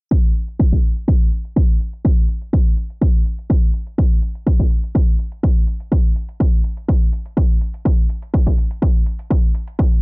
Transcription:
0.11 kick, closed hi-hat
0.24 closed hi-hat
0.35 closed hi-hat
0.48 closed hi-hat
0.59 kick, closed hi-hat
0.72 kick, closed hi-hat
0.83 closed hi-hat
0.96 closed hi-hat
1.08 kick, closed hi-hat
1.21 closed hi-hat
1.32 closed hi-hat
1.45 closed hi-hat
1.56 kick, closed hi-hat
1.69 closed hi-hat
1.80 closed hi-hat
1.93 closed hi-hat
2.05 kick, closed hi-hat
2.17 closed hi-hat
2.29 closed hi-hat
2.42 closed hi-hat
2.53 kick, closed hi-hat
2.66 closed hi-hat
2.77 closed hi-hat
2.90 closed hi-hat
3.01 kick, closed hi-hat
3.14 closed hi-hat
3.26 closed hi-hat
3.38 closed hi-hat
3.50 kick, closed hi-hat
3.74 closed hi-hat
3.87 closed hi-hat
3.98 kick, closed hi-hat
4.11 closed hi-hat
4.22 closed hi-hat
4.35 closed hi-hat
4.46 kick, closed hi-hat
4.59 kick, closed hi-hat
4.71 closed hi-hat
4.83 closed hi-hat
4.95 kick, closed hi-hat
5.08 closed hi-hat
5.19 closed hi-hat
5.32 closed hi-hat
5.43 kick, closed hi-hat
5.56 closed hi-hat
5.67 closed hi-hat
5.80 closed hi-hat
5.92 kick, closed hi-hat
6.04 closed hi-hat
6.16 closed hi-hat
6.29 closed hi-hat
6.40 kick, closed hi-hat
6.53 closed hi-hat
6.64 closed hi-hat
6.77 closed hi-hat
6.88 kick, closed hi-hat
7.01 closed hi-hat
7.13 closed hi-hat
7.26 closed hi-hat
7.37 kick, closed hi-hat
7.50 closed hi-hat
7.61 closed hi-hat
7.74 closed hi-hat
7.85 kick, closed hi-hat
7.98 closed hi-hat
8.09 closed hi-hat
8.22 closed hi-hat
8.34 kick, closed hi-hat
8.46 kick, closed hi-hat
8.58 closed hi-hat
8.71 closed hi-hat
8.82 kick, closed hi-hat
8.95 closed hi-hat
9.06 closed hi-hat
9.19 closed hi-hat
9.30 kick, closed hi-hat
9.43 closed hi-hat
9.55 closed hi-hat
9.67 closed hi-hat
9.79 kick, closed hi-hat
9.92 closed hi-hat

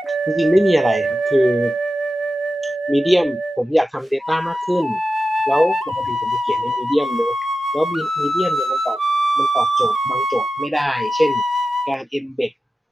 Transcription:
0.05 D5
4.20 B5
4.83 A5
5.82 C#6
5.89 B5
6.97 C#6
7.95 F#6
8.01 E6
8.98 D6
9.95 C#6
10.90 B5

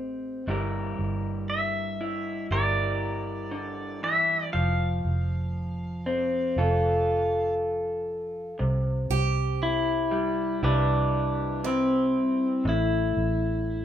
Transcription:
Already playing: A1 A2 C4 G4 C5
0.47 G1 G2 G3 E4 G4 A#4
0.99 G1
1.50 E5
2.01 E4
2.51 G1 E4 G4 A#4 D5
3.51 D3
4.03 E3 E5
4.53 F1 F3 F5
5.05 F1
6.06 C4
6.56 F1 F4 A4
8.59 C2 C3
9.10 C2 G4
9.63 E4
10.11 G3
10.63 C2 D4 E4 G4 B4
11.64 C3 C4 E4
12.65 A1 A2 E4
13.17 A1

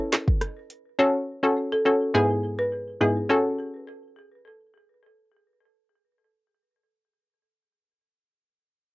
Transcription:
Already playing: C#4 E4 A4
0.12 snare, clap, closed hi-hat
0.28 kick
0.41 cross-stick, closed hi-hat
0.70 closed hi-hat
0.99 C#4 F#4 A4 C#5
1.43 C#4 F#4 A4
1.72 A4
1.85 C#4 F#4 A4
2.14 G#2 B3 E4 G#4
2.59 B4
3.01 G#2 B3 E4 G#4
3.29 C#4 F#4 A4

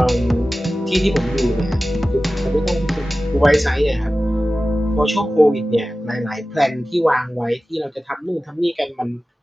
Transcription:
Already playing: C2 G3 E4 C5
0.09 closed hi-hat
0.30 B4, kick
0.52 closed hi-hat
0.64 closed hi-hat, low conga
0.95 G1, closed hi-hat
1.16 snare
1.38 closed hi-hat
1.59 low conga
1.72 kick
1.81 G1, closed hi-hat
1.95 high conga
2.03 kick, high conga
2.24 snare, closed hi-hat
2.37 closed hi-hat
2.68 G1, closed hi-hat
2.89 snare
3.11 closed hi-hat
3.32 D2
3.45 kick, low conga
3.54 kick, closed hi-hat, high conga
3.75 A1 A3 E4 C5

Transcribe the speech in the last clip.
อที่ที่ผมอยู่เนี่ยคือผมคงไม่ต้อง คือ Wisesight เนี่ยครับ พอช่วงโควิด เนี่ยหลาย ๆ plan ที่วางไว้ที่เราจะทำนู่นทำนี่กันมัน